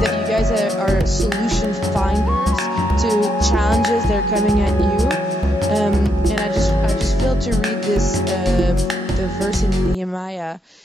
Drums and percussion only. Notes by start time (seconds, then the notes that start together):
0.06 finger snap, cabasa
0.25 cabasa
0.38 djembe slap, djembe tone
0.57 cabasa
0.69 cabasa
0.88 mid tom, djembe slap, cabasa
1.01 kick, djembe slap
1.20 djembe bass, cabasa
1.32 finger snap, cabasa
1.51 djembe tone, cabasa
1.64 djembe slap
1.83 mid tom, cabasa
1.96 kick, cabasa
2.15 cabasa
2.47 cabasa
2.59 finger snap, cabasa
2.78 mid tom, cabasa
2.90 djembe slap
3.10 cabasa
3.23 cabasa
3.41 cabasa
3.54 djembe bass
3.72 mid tom, djembe slap, cabasa
3.85 finger snap, cabasa
4.04 kick, djembe tone, cabasa
4.35 djembe tone, cabasa
4.48 kick, cabasa
4.67 mid tom, cabasa
4.79 djembe bass
4.99 cabasa
5.11 finger snap, cabasa
5.31 cabasa
5.43 djembe slap, djembe tone
5.62 mid tom, cabasa
5.75 cabasa
5.93 djembe slap, cabasa
6.06 kick, djembe slap
6.24 djembe bass, cabasa
6.38 finger snap, cabasa
6.56 mid tom, djembe tone, cabasa
6.69 djembe slap
6.89 cabasa
7.01 kick, open hi-hat, cabasa
7.20 mid tom, open hi-hat, cabasa
7.52 cabasa
7.64 finger snap, open hi-hat, cabasa
7.83 open hi-hat, cabasa
7.96 djembe slap
8.14 mid tom, cabasa
8.27 open hi-hat, cabasa
8.46 open hi-hat, cabasa
8.59 djembe bass
8.77 djembe slap, cabasa
8.90 finger snap, open hi-hat, cabasa
9.09 kick, mid tom, open hi-hat, djembe tone, cabasa
9.41 djembe tone, cabasa
9.53 kick, open hi-hat, cabasa
9.72 open hi-hat, cabasa
9.86 djembe bass